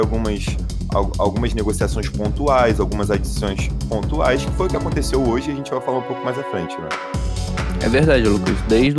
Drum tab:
CC |----------------|----------------|----------------|----------------|
HH |xxxxxxxxxxxxxxxx|xxxxxxxxxxxxxxxx|xxxxxxxxxxxxxxxx|----------------|
CP |----------------|----------------|----------------|--------------x-|
BD |o---o---o---o---|o---o---o---o---|o---o---o---o---|----------------|

CC |x---------------|
HH |xxoxxxoxxxoxxxox|
CP |----x-------x---|
BD |o---o---o---o---|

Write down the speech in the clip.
algumas, algumas negociações pontuais, algumas adições pontuais, que foi o que aconteceu hoje e a gente vai falar um pouco mais à frente, né? É verdade, Lucas. Desde